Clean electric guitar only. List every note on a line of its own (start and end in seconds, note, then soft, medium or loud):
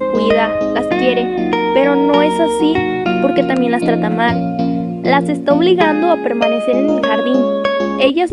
0.00 0.30 C5 loud
0.30 0.93 D#5 loud
0.92 1.37 F#4 loud
1.37 1.54 F4 loud
1.53 2.13 A#4 medium
2.14 2.71 A#4 medium
2.75 3.04 F#4 medium
3.06 5.16 F4 medium
5.81 6.44 G#4 loud
6.42 7.00 D#5 loud
7.04 7.64 C#5 loud
7.65 8.10 C#5 loud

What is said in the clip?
cuida, las quiere, pero no es así, porque también las trata mal. Las está obligando a permanecer en el jardín. Ellas